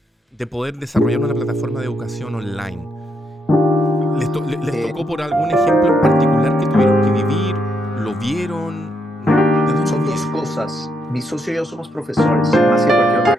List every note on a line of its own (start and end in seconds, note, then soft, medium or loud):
0.96 3.46 A#2 medium
0.96 3.46 A#3 medium
0.96 3.47 D4 medium
1.00 3.48 G#4 medium
3.49 5.99 D#3 medium
3.49 5.27 D4 medium
3.49 5.28 F4 medium
3.53 5.29 G4 medium
5.31 5.51 F5 medium
5.53 5.67 F4 medium
5.53 5.67 D5 medium
5.68 5.88 D#4 medium
5.68 5.87 C5 medium
5.89 6.23 D4 soft
5.89 6.23 A#4 medium
6.03 6.75 D#3 medium
6.03 6.76 A#3 medium
6.03 6.76 C#4 medium
6.03 6.76 G4 medium
6.74 9.24 G#2 medium
6.74 9.25 G#3 medium
6.74 9.25 C4 medium
6.79 9.26 G4 medium
9.27 12.13 D#3 medium
9.27 12.14 A#3 medium
9.27 12.14 D4 medium
9.31 9.37 F#4 medium
9.38 12.18 G4 medium
12.17 12.54 D#3 medium
12.17 12.54 A#3 soft
12.17 12.53 D4 soft
12.17 12.55 A#4 medium
12.53 13.35 A#2 medium
12.53 13.35 G#3 medium
12.53 13.35 D4 medium
12.53 12.88 F4 medium
12.53 12.87 C5 medium
12.89 13.24 F4 medium
12.89 13.23 D5 medium
13.25 13.35 G#4 medium
13.25 13.35 F5 loud